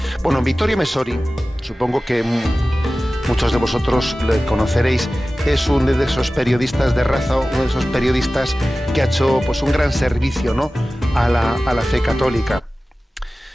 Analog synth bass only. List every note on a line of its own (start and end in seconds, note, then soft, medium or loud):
0.18 0.27 B1 medium
0.31 0.69 E2 loud
1.11 1.30 D2 loud
2.45 2.83 D2 loud
3.25 3.54 C2 medium
4.19 4.38 D2 medium
4.46 4.55 B1 loud
4.59 4.97 E2 loud
5.40 5.59 D2 loud
5.66 5.95 D2 loud
6.07 6.26 B1 medium
6.73 7.11 C2 loud
7.54 7.83 B1 medium
8.48 8.67 C2 medium
8.75 8.84 B1 medium
8.88 9.26 E2 loud
9.68 9.87 D2 loud
9.95 10.24 D2 medium
10.36 10.55 B1 medium
11.02 11.40 D2 loud
11.83 12.11 C2 medium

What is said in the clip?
Bueno, Vittorio Messori, supongo que muchos de vosotros le conoceréis, es uno de esos periodistas de raza, uno de esos periodistas que ha hecho pues un gran servicio ¿no? a, la, a la fe católica